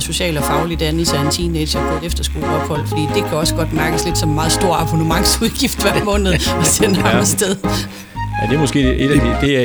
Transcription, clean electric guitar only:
X:1
M:4/4
L:1/8
Q:1/4=178
K:Ab
V:1 name="Clean electric guitar"
z8 | z8 | B A2 z E E F A- | A3 A4 z |
z8 | [EAc] [EAc] [EAc] z2 [EAc] z2 | z8 |]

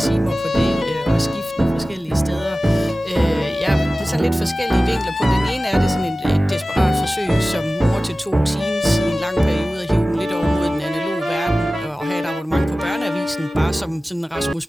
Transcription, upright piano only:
X:1
M:4/4
L:1/16
Q:1/4=116
K:D
V:1 name="Upright piano" clef=bass
[A,,,A,,C,A,B,E]2 z2 [E,,,E,,C,A,B,E]2 z2 [A,,,A,,C,A,B,E]2 z2 [E,,,E,,C,A,B,E]2 z2 | [D,,D,F,A,E]2 z2 [A,,,A,,D,F,A,E]2 z2 [D,,D,G,B,E]2 z2 [D,,D,G,B,E]2 z/2 C,,/2 D,,/2 _E,,/2 | [E,,E,G,B,F]2 z2 [B,,,B,,E,G,B,F]2 z2 [B,,,B,,D,F,B,F]2 z2 [F,,,F,,D,F,B,F]2 z2 | [G,,,G,,D,G,B,G]2 z2 [D,,D,G,B,G]2 z2 [A,,,A,,F,A,DA]2 z2 [A,,,A,,E,B,CA]2 z2 |
[D,,D,F,A,DA]2 z2 [A,,,A,,F,A,DA]2 z2 [D,,D,F,A,DA]2 z2 [A,,,A,,F,A,DA]2 z2 | [K:Dm] [D,,D,F,DEA]2 z6 [A,,,A,,F,DEA]2 z6 | [D,,D,F,B,DG]2 z6 [D,,D,F,B,DG]2 z4 z/2 ^C,,/2 D,,/2 z/2 |]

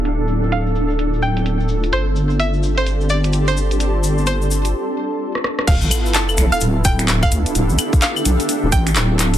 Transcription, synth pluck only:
X:1
M:4/4
L:1/16
Q:"Swing 16ths" 1/4=128
K:Ddor
V:1 name="Synth pluck"
z4 f2 z4 g2 z4 | c2 z2 e2 z c2 z d2 z c2 z | z4 c2 z8 z2 | f2 z2 a2 z f2 z g2 z f2 z |
z4 f2 z4 g2 z4 |]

